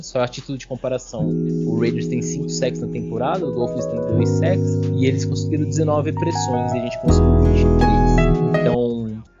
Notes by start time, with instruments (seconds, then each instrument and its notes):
1.19 tine electric piano E3 B3
1.23 tine electric piano D#4 F#4 G#4
3.43 tine electric piano B4
3.61 tine electric piano D#5
3.79 tine electric piano C#5
3.97 tine electric piano B4
4.12 tine electric piano G#2 D#3 B3
4.17 tine electric piano C#4 F#4 A#4
6.17 tine electric piano A#5
6.35 tine electric piano F#5 G#5
6.53 tine electric piano D#5 F#5
6.72 tine electric piano E5
7.06 analog synth bass E1, tine electric piano E3 B3 D#4 F#4, steel-string acoustic guitar E3
7.10 tine electric piano G#4
7.45 steel-string acoustic guitar G#3
7.61 tine electric piano E3 B3 D#4 F#4
7.65 tine electric piano G#4
7.81 steel-string acoustic guitar G#3 F#4, grand piano G#5
8.16 tine electric piano D#3 E3 B3 F#4, grand piano E5
8.20 tine electric piano G#4
8.54 steel-string acoustic guitar G#3, grand piano D#5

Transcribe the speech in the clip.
só a título de comparação. O Raiders tem 5 sacks na temporada, o Dolphins tem 2 sacks, e eles conseguiram 19 pressões e a gente conseguiu 23. Então,